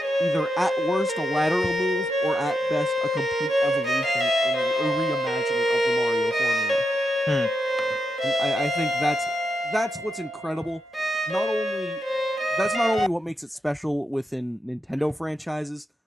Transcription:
X:1
M:6/8
L:1/16
Q:3/8=56
K:Bbm
V:1 name="Violin"
d2 c4 B6 | [K:Cphr] d2 c4 B2 d2 e f | =e2 c4 B6 | e2 d4 c4 =e2 |
f6 z6 | [K:Db] e2 d4 c2 e2 f g |]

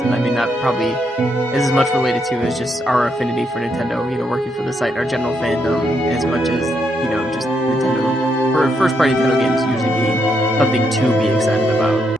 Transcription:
X:1
M:6/8
L:1/8
Q:3/8=50
K:E
V:1 name="Violin"
d2 e f3 | e3 z3 | e2 f g3 | a3 =g3 |
f3 e3 |]
V:2 name="Viola"
B6 | G3 B G F | G3 B c =c- | =c3 e3 |
=c3 c3 |]
V:3 name="Violin"
z G2 A A2 | z G3 G2 | G E G E G E | =G E G E G E |
=C E C E F E |]
V:4 name="Cello" clef=bass
B,,3 B,,3 | E,,3 E,,3 | E,,6 | =C,6 |
A,,6 |]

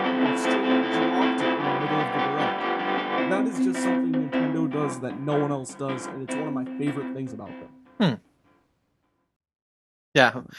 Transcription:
X:1
M:4/4
L:1/8
Q:1/4=154
K:Flyd
V:1 name="Clean electric guitar" clef=bass
[F,CEA] [F,CEA] [F,CEA] [F,CEA] [F,CEA] [F,CEA] [F,CEA] [F,CEA] | [G,,D,F,G,B,G] [G,,D,F,G,B,G] [G,,D,F,G,B,G] [G,,D,F,G,B,G] [G,,D,F,G,B,G] [G,,D,F,G,B,G] [G,,D,F,G,B,G] [G,,D,F,G,B,G] | [F,CE] [F,C] [F,C] [F,CE] [F,C] [F,C] [F,CE] [F,C] | [G,,D,F,] [G,,D,] [G,,D,] [G,,D,F,] [G,,D,] [G,,D,] [G,,D,F,] [G,,D,] |
[F,CE] [F,C] [F,C] [F,CE] [F,C] [F,C] [F,CE] F, | [G,,D,F,] [G,,D,] [G,,D,] [G,,D,F,] [G,,D,] [G,,D,] [G,,D,F,] [G,,D,] |]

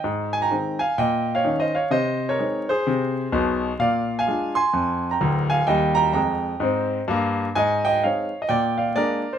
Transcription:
X:1
M:4/4
L:1/16
Q:"Swing" 1/4=128
K:Ab
V:1 name="Grand piano"
z2 a [gb]3 [fa]2 [eg]3 [df]- (3[df]2 [ce]2 [df]2 | [ce]3 [Bd]3 [Ac]8- [Ac]2 | [=df]3 [fa]3 [ac']4- [ac'] [gb]3 [fa]2 | [eg]2 [gb]2 [gb]12 |
[ea]2 [eg]2 [df]3 e [=dg]2 [df]2 [Bd]3 c |]
V:2 name="Grand piano" clef=bass
A,,4 [E,A,C]4 B,,4 [E,DE]4 | C,4 [A,CE]4 C,4 [_C,,_C,]4 | B,,4 [A,=DF]4 F,,4 [=D,,,=D,,]4 | [E,,G,]4 [F,,A,]4 [A,,C]4 [G,,B,]4 |
A,,4 [A,CE]4 B,,4 [A,B,=D]4 |]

